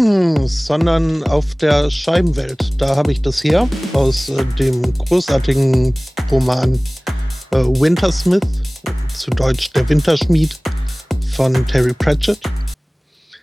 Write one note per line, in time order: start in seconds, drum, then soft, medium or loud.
0.36 kick loud
0.36 closed hi-hat medium
0.47 closed hi-hat soft
0.59 closed hi-hat soft
0.70 closed hi-hat soft
0.81 kick loud
0.81 closed hi-hat medium
0.92 closed hi-hat medium
1.03 closed hi-hat soft
1.09 closed hi-hat medium
1.15 closed hi-hat soft
1.26 kick loud
1.26 closed hi-hat medium
1.37 closed hi-hat soft
1.59 closed hi-hat soft
1.71 kick loud
1.71 closed hi-hat medium
1.82 closed hi-hat soft
1.93 closed hi-hat soft
2.04 closed hi-hat soft
2.15 kick loud
2.15 closed hi-hat medium
2.27 closed hi-hat soft
2.38 closed hi-hat soft
2.49 closed hi-hat soft
2.60 kick loud
2.60 closed hi-hat medium
2.71 closed hi-hat medium
2.83 closed hi-hat soft
2.88 closed hi-hat medium
2.94 closed hi-hat soft
3.05 kick loud
3.05 closed hi-hat medium
3.16 closed hi-hat soft
3.39 closed hi-hat soft
3.50 kick loud
3.50 snare medium
3.50 closed hi-hat medium
3.61 snare medium
3.61 closed hi-hat soft
3.72 snare medium
3.72 closed hi-hat soft
3.83 snare medium
3.83 closed hi-hat soft
3.94 kick loud
3.94 closed hi-hat medium
3.94 crash medium
4.06 closed hi-hat medium
4.17 open hi-hat loud
4.28 closed hi-hat medium
4.39 kick loud
4.39 clap loud
4.39 closed hi-hat medium
4.50 closed hi-hat medium
4.62 open hi-hat loud
4.67 closed hi-hat medium
4.73 closed hi-hat medium
4.84 kick loud
4.84 closed hi-hat medium
4.95 closed hi-hat medium
5.06 open hi-hat loud
5.18 closed hi-hat medium
5.29 kick loud
5.29 clap loud
5.29 closed hi-hat medium
5.40 closed hi-hat medium
5.51 open hi-hat loud
5.62 closed hi-hat soft
5.74 kick loud
5.74 closed hi-hat medium
5.85 closed hi-hat soft
5.96 open hi-hat loud
6.07 closed hi-hat medium
6.18 kick loud
6.18 clap loud
6.18 closed hi-hat medium
6.30 closed hi-hat medium
6.41 open hi-hat loud
6.46 closed hi-hat medium
6.52 closed hi-hat medium
6.63 kick loud
6.63 closed hi-hat medium
6.74 open hi-hat medium
6.86 open hi-hat loud
6.97 closed hi-hat medium
7.08 kick loud
7.08 clap loud
7.08 closed hi-hat medium
7.19 closed hi-hat soft
7.30 open hi-hat loud
7.41 closed hi-hat soft
7.53 kick loud
7.53 closed hi-hat medium
7.64 closed hi-hat soft
7.75 open hi-hat loud
7.86 closed hi-hat soft
7.97 kick loud
7.97 clap loud
7.97 closed hi-hat medium
8.09 closed hi-hat soft
8.20 open hi-hat loud
8.25 closed hi-hat medium
8.31 closed hi-hat soft
8.42 kick loud
8.42 closed hi-hat medium
8.53 closed hi-hat soft
8.65 open hi-hat loud
8.76 closed hi-hat soft
8.87 kick loud
8.87 clap loud
8.87 closed hi-hat medium
8.98 closed hi-hat soft
9.09 open hi-hat loud
9.21 closed hi-hat soft
9.32 kick loud
9.32 closed hi-hat medium
9.43 closed hi-hat soft
9.54 open hi-hat loud
9.65 closed hi-hat soft
9.77 kick loud
9.77 clap loud
9.77 closed hi-hat medium
9.88 closed hi-hat soft
9.99 open hi-hat loud
10.05 closed hi-hat medium
10.10 closed hi-hat soft
10.21 kick loud
10.21 closed hi-hat medium
10.33 open hi-hat medium
10.44 open hi-hat loud
10.55 closed hi-hat soft
10.66 kick loud
10.66 clap loud
10.66 closed hi-hat medium
10.77 closed hi-hat soft
10.88 open hi-hat loud
11.00 closed hi-hat soft
11.11 kick loud
11.11 closed hi-hat medium
11.22 closed hi-hat soft
11.33 open hi-hat loud
11.44 closed hi-hat soft
11.56 kick loud
11.56 clap loud
11.56 closed hi-hat medium
11.67 closed hi-hat soft
11.78 open hi-hat loud
11.84 closed hi-hat medium
11.89 closed hi-hat soft
12.00 kick loud
12.00 closed hi-hat medium
12.12 closed hi-hat soft
12.23 open hi-hat loud
12.34 closed hi-hat soft
12.45 kick loud
12.45 clap loud
12.45 closed hi-hat medium
12.56 closed hi-hat soft
12.68 open hi-hat loud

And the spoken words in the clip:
sondern auf der Scheibenwelt. Da habe ich das her aus äh, dem großartigen Roman äh, Wintersmith, zu Deutsch Der Winterschmied von Terry Pratchett.